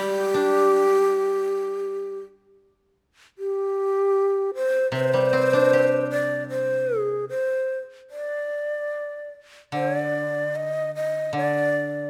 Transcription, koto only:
0.00 2.22 G3 soft
0.00 1.08 G#3 soft
0.34 1.85 D4 soft
4.92 7.29 C3 medium
5.14 6.71 G3 soft
5.33 6.91 C4 soft
5.53 7.11 D4 soft
5.73 7.31 G4 soft
9.72 11.32 D3 soft
11.33 12.09 D3 soft

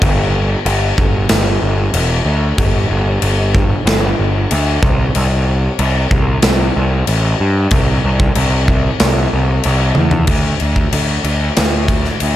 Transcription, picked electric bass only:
0.02 0.54 G1 loud
0.66 0.92 G1 loud
0.98 1.24 G1 medium
1.30 1.56 G1 loud
1.62 1.88 G1 medium
1.94 2.20 E1 loud
2.25 2.52 D2 medium
2.58 2.84 G1 loud
2.90 3.16 G1 loud
3.22 3.74 G1 loud
3.86 4.12 G1 medium
4.19 4.45 G1 medium
4.52 4.78 D2 loud
4.82 5.09 C2 medium
5.16 5.67 C2 loud
5.79 6.05 C2 loud
6.11 6.37 C2 medium
6.43 6.69 C2 loud
6.76 7.02 C2 medium
7.08 7.34 A1 medium
7.40 7.66 G2 medium
7.72 7.98 C2 loud
8.04 8.30 C2 medium
8.36 8.88 C2 loud
9.01 9.26 C2 medium
9.33 9.59 C2 medium
9.65 9.91 C2 loud
9.97 10.23 E2 medium
10.28 10.53 D2 medium
10.61 10.86 D2 medium
10.93 11.18 D2 medium
11.24 11.49 D2 medium
11.58 12.08 D2 loud
12.22 12.35 D2 medium

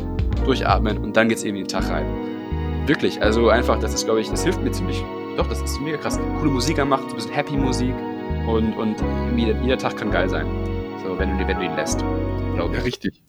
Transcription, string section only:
1.78 3.21 B3 medium
1.78 4.28 G#4 medium
1.78 6.08 F#5 medium
1.78 3.21 A#5 medium
3.23 4.30 C#5 medium
3.23 4.30 B5 medium
4.31 6.10 A#4 medium
4.31 6.10 E5 medium
4.31 7.53 C#6 medium
6.11 7.55 B3 medium
6.11 7.55 D#5 medium
6.11 7.55 A#5 medium
7.56 11.86 F#5 medium
7.56 10.07 G#5 medium
7.56 8.99 A#5 medium
9.01 10.08 B4 medium
9.01 12.88 C#6 medium
10.10 11.88 A#4 medium
10.10 11.88 E5 medium
11.90 12.88 B3 medium
11.90 12.88 D#5 medium
11.90 12.88 A#5 medium

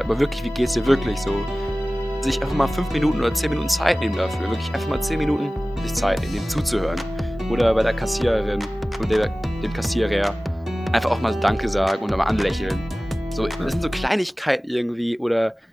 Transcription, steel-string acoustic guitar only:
0.00 0.83 E3 medium
0.00 0.82 E4 medium
0.86 1.25 F#3 medium
0.86 1.25 F#4 medium
1.27 1.44 E3 medium
1.27 1.43 E4 medium
1.48 2.46 G3 medium
1.48 2.46 G4 medium
2.50 2.89 F#3 medium
2.50 2.88 F#4 medium
2.90 3.07 E3 medium
2.90 3.06 E4 medium
3.11 4.10 E3 medium
3.11 4.09 E4 medium
4.13 4.52 F#3 medium
4.13 4.51 F#4 medium
4.54 4.70 E3 medium
4.54 4.70 E4 medium
4.74 5.73 G3 medium
4.74 5.72 G4 medium
5.77 5.93 E3 medium
5.77 5.92 E4 medium
5.97 6.13 B3 medium
5.97 6.13 B4 medium
6.17 6.33 E3 medium
6.17 6.33 E4 medium
6.37 7.36 E3 medium
6.37 7.35 E4 medium
7.39 7.78 F#3 medium
7.39 7.78 F#4 medium
7.80 7.97 E3 medium
7.80 7.96 E4 medium
8.01 8.99 G3 medium
8.01 8.99 G4 medium
9.03 9.42 F#3 medium
9.03 9.41 F#4 medium
9.44 9.60 E3 medium
9.44 9.59 E4 medium
9.64 10.63 E3 medium
9.64 10.62 E4 medium
10.66 11.05 F#3 medium
10.66 11.05 F#4 medium
11.07 11.23 E3 medium
11.07 11.23 E4 medium
11.28 12.26 G3 medium
11.28 12.26 G4 medium
12.30 12.46 E3 medium
12.30 12.46 E4 medium
12.50 12.66 B3 medium
12.50 12.66 B4 medium
12.70 12.86 E3 medium
12.70 12.86 E4 medium
12.91 13.89 E3 medium
12.91 13.89 E4 medium
13.92 14.08 F#3 medium
13.92 14.08 F#4 medium

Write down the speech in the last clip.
Aber wirklich, wie geht's dir wirklich? So, sich einfach mal fünf Minuten oder zehn Minuten Zeit nehmen dafür. Wirklich einfach mal zehn Minuten sich Zeit nehmen, dem zuzuhören. Oder bei der Kassiererin oder der dem Kassierer einfach auch mal Danke sagen und mal anlächeln. So, das sind so Kleinigkeiten irgendwie oder